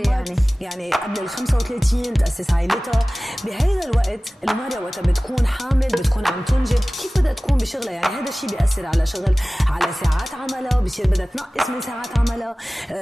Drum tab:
HH |x-----------x-----------x-----------x-----------x-----------x-----------x-----------x-----------|x-----------x-----------x-----------x-----------x-----------x---x---x---x-----------x-----------|x-----------x-----------x-----------x-----------x-----------x-----------x-----------x-----------|x-----------x-----------x---x---x---x-----------x-----------x-----------x--x--x--x--o-----------|
CP |------------------------------------------------x-----------------------------------------------|------------------------------------------------x-----------------------------------------------|------------------------------------------------x-----------------------------------------------|------------------------------------------------x-----------------------------------------------|
SD |------------------------------------------------------------------------------------------------|------------------------------------------------------------------------------------------------|------------------------------------------------------------------------------------------------|------------------------------r-----------------------------------------------------------------|
BD |o-----------------o-----------------------------------------------------------o-----------------|o-----------------o-----------------o-----------------------o-----------------------------------|o-----------------o-----------------------------------------------------------o-----------------|o-----------------o-----------------o-----------------------o-----------o-----------------------|

HH |x-----------x-----------x-----------x-----------x-----------x-----------x-----------x-----------|x-----------x-----------x-----------x-----------x-----------x---x---x---x-----------x-----------|x-----------x-----------x-----------x-----------x-----------x-----------x-----------x-----------|
CP |------------------------------------------------x-----------------------------------------------|------------------------------------------------x-----------------------------------------------|------------------------------------------------x-----------------------------------------------|
SD |------------------------------------------------------------------------------------------------|------------------------------------------------------------------------------------------------|------------------------------------------------------------------------------------------------|
BD |o-----------------o-----------------------------------------------------------o-----------------|o-----------------o-----------------o-----------------------o-----------------------------------|o-----------------o-----------------------------------------------------------o-----------------|